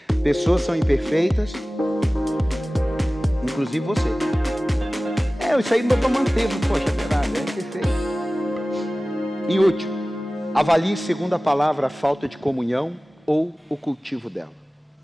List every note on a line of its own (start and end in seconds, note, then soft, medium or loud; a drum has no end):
0.09 1.77 G#3 medium
0.09 0.29 D#4 medium
0.09 3.93 D#4 medium
0.09 0.29 F4 medium
0.09 1.77 F4 medium
0.09 0.29 G#4 medium
0.09 1.77 C5 medium
0.09 0.29 C5 medium
0.09 kick loud
0.09 snare soft
0.34 0.43 D#4 medium
0.34 0.44 F4 medium
0.34 0.44 G#4 medium
0.34 0.44 C5 medium
0.46 1.23 D#4 medium
0.46 1.24 G#4 medium
0.46 kick medium
0.58 snare medium
0.82 kick medium
1.06 snare medium
1.30 kick loud
1.55 snare medium
1.79 3.95 D#3 medium
1.79 3.95 A#3 medium
1.79 2.08 D#4 medium
1.79 3.95 G4 medium
1.79 2.08 G4 medium
1.79 2.08 A#4 medium
1.79 3.95 C5 medium
1.79 2.08 C5 loud
2.03 kick loud
2.03 snare medium
2.03 closed hi-hat medium
2.15 2.64 D#4 medium
2.15 2.64 G4 medium
2.15 2.64 A#4 medium
2.15 2.64 C5 loud
2.27 closed hi-hat medium
2.40 kick medium
2.51 snare medium
2.51 closed hi-hat medium
2.64 closed hi-hat medium
2.75 3.53 D#4 medium
2.75 3.53 G4 medium
2.75 3.53 A#4 medium
2.75 3.53 C5 medium
2.75 kick medium
2.75 closed hi-hat medium
3.00 kick medium
3.00 snare medium
3.00 closed hi-hat loud
3.24 kick loud
3.24 closed hi-hat medium
3.48 snare medium
3.48 closed hi-hat medium
3.73 closed hi-hat medium
3.96 7.80 G#3 medium
3.96 4.11 D#4 medium
3.96 4.16 D#4 medium
3.96 5.89 D#4 medium
3.96 4.16 F4 medium
3.96 5.89 F4 medium
3.96 4.16 G#4 medium
3.96 4.08 G#4 medium
3.96 4.16 C5 medium
3.96 5.89 C5 medium
3.96 4.08 C5 medium
3.96 4.07 F5 medium
3.96 kick loud
3.96 snare medium
3.96 closed hi-hat medium
4.09 muted clean electric guitar stroke soft
4.21 4.31 D#4 medium
4.21 4.31 F4 medium
4.21 4.31 G#4 medium
4.21 4.31 C5 medium
4.21 muted clean electric guitar stroke soft
4.21 snare medium
4.21 closed hi-hat medium
4.33 5.10 D#4 medium
4.33 4.43 D#4 medium
4.33 5.11 F4 medium
4.33 5.11 G#4 medium
4.33 4.44 G#4 medium
4.33 4.45 C5 medium
4.33 5.11 C5 loud
4.33 4.45 F5 medium
4.33 kick medium
4.45 4.60 D#4 medium
4.45 4.57 G#4 medium
4.45 4.56 C5 loud
4.45 4.56 F5 loud
4.45 snare medium
4.45 closed hi-hat loud
4.57 muted clean electric guitar stroke medium
4.57 closed hi-hat medium
4.69 muted clean electric guitar stroke soft
4.69 kick medium
4.69 snare medium
4.69 closed hi-hat medium
4.81 4.92 D#4 medium
4.81 4.92 G#4 medium
4.81 4.93 C5 medium
4.81 4.93 F5 medium
4.93 muted clean electric guitar stroke soft
4.93 snare medium
4.93 closed hi-hat loud
5.05 5.16 D#4 medium
5.05 5.17 G#4 medium
5.05 5.17 C5 medium
5.05 5.18 F5 medium
5.17 5.29 D#4 medium
5.17 5.29 G#4 medium
5.17 5.29 C5 medium
5.17 5.28 F5 medium
5.17 kick loud
5.17 snare loud
5.17 closed hi-hat medium
5.30 muted clean electric guitar stroke soft
5.42 snare medium
5.42 closed hi-hat medium
5.54 muted clean electric guitar stroke soft
5.66 5.81 D#4 medium
5.66 5.78 G#4 medium
5.66 5.77 C5 medium
5.66 5.77 F5 medium
5.66 snare medium
5.66 open hi-hat medium
5.78 muted clean electric guitar stroke soft
5.90 6.00 C#4 medium
5.90 7.82 C#4 medium
5.90 6.05 F4 medium
5.90 6.00 F4 medium
5.90 7.82 F4 medium
5.90 6.00 G#4 medium
5.90 6.02 G#4 loud
5.90 7.82 A#4 medium
5.90 6.00 A#4 loud
5.90 6.02 C#5 loud
5.90 6.01 F5 loud
5.90 kick loud
5.90 snare loud
5.90 closed hi-hat loud
6.02 6.51 C#4 medium
6.02 6.51 F4 medium
6.02 6.51 G#4 medium
6.02 6.51 C5 loud
6.02 muted clean electric guitar stroke medium
6.02 snare loud
6.14 muted clean electric guitar stroke soft
6.14 snare loud
6.14 closed hi-hat medium
6.26 6.37 F4 medium
6.26 6.38 G#4 medium
6.26 6.38 C#5 medium
6.26 6.38 F5 medium
6.26 kick medium
6.26 snare loud
6.38 6.53 F4 medium
6.38 6.50 G#4 loud
6.38 6.50 C#5 medium
6.38 6.49 F5 loud
6.38 snare loud
6.38 closed hi-hat loud
6.51 muted clean electric guitar stroke soft
6.51 snare loud
6.51 closed hi-hat medium
6.63 7.40 C#4 medium
6.63 7.41 F4 medium
6.63 7.41 G#4 medium
6.63 7.41 C5 loud
6.63 muted clean electric guitar stroke soft
6.63 kick medium
6.63 snare loud
6.63 closed hi-hat medium
6.75 6.86 F4 medium
6.75 6.86 G#4 medium
6.75 6.86 C#5 medium
6.75 6.87 F5 medium
6.75 snare loud
6.87 muted clean electric guitar stroke soft
6.87 kick medium
6.87 snare loud
6.87 closed hi-hat loud
6.99 7.10 F4 medium
6.99 7.10 G#4 medium
6.99 7.11 C#5 medium
6.99 7.11 F5 medium
6.99 snare loud
7.11 7.23 F4 medium
7.11 7.23 G#4 medium
7.11 7.22 C#5 medium
7.11 7.22 F5 medium
7.11 kick loud
7.11 snare loud
7.11 closed hi-hat medium
7.23 muted clean electric guitar stroke soft
7.23 snare loud
7.35 muted clean electric guitar stroke soft
7.35 snare loud
7.35 closed hi-hat medium
7.47 muted clean electric guitar stroke soft
7.47 snare loud
7.60 closed hi-hat medium
7.71 muted clean electric guitar stroke medium
7.71 closed hi-hat medium
7.82 12.38 G#3 medium
7.82 12.36 D#4 medium
7.82 12.41 D#4 loud
7.82 12.38 D#4 medium
7.82 12.38 F4 medium
7.82 12.43 G#4 medium
7.82 12.39 G#4 medium
7.82 12.38 C5 medium
7.82 12.44 C5 medium
7.82 12.40 C5 loud
7.82 kick loud
7.82 crash medium
7.87 12.46 F5 medium
8.56 cross-stick medium